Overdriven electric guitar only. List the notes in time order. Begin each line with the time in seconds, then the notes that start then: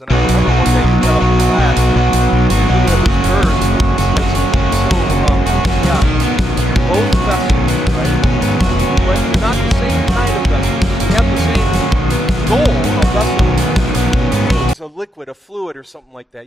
0.10 F#3 B3 D#4 F#4
0.47 F#3 B3 D#4 F#4
1.02 B3 D#4 F#4
1.21 F#3 B3 D#4 F#4
1.39 B3 D#4 F#4
1.58 F#3 B3 D#4 F#4
1.95 F#3 B3 D#4 F#4
2.50 B3 D#4 F#4
2.68 F#3 B3 D#4 F#4
2.87 B3 D#4 F#4
3.05 A#3 C#4 F#4
3.43 A#3 C#4 F#4
3.98 C#4 F#4
4.16 A#3 C#4 F#4
4.35 C#4 F#4
4.53 A#3 C#4 F#4
4.90 A#3 C#4 F#4
5.46 C#4 F#4
5.64 A#3 C#4 F#4
5.82 C#4 F#4
6.02 D#3
6.21 B3
6.39 D#3
6.57 B3
6.75 C#4
6.94 B3
7.13 F#4
7.31 C#4
7.49 D#3
7.68 B3
7.86 D#3
8.04 B3
8.23 C#4
8.41 B3
8.60 F#4
8.80 C#4
8.97 A#3
9.15 A#3
9.34 A#3
9.52 A#3
9.71 C#4
9.89 A#3
10.07 F#4
10.26 C#4
10.44 A#3
10.63 A#3
10.82 A#3
11.00 A#3
11.19 C#4
11.37 A#3
11.55 F#4
11.74 C#4
11.93 D#3
12.12 B3
12.30 D#3
12.48 B3
12.67 C#4
12.85 B3
13.03 F#4
13.21 C#4
13.40 D#3
13.59 B3
13.77 D#3
13.96 B3
14.14 C#4
14.32 B3
14.51 F#4
14.69 C#4